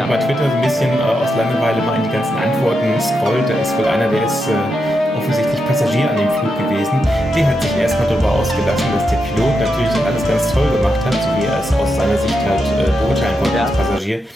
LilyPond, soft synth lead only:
\new Staff \with { instrumentName = "Soft synth lead" } { \time 4/4 \key a \minor \tempo 4 = 103 e''8 e''8 d''4 e''4. r8 | des''8 ees''8 f''8 ees''8 des''4. r8 | ees''4 d''4 ees''4. r8 | e''4 d''4 c''4 f''8. r16 |
e''4 d''4 c''4 e''8. r16 | des''4 f''8 ees''8 des''4. r8 | }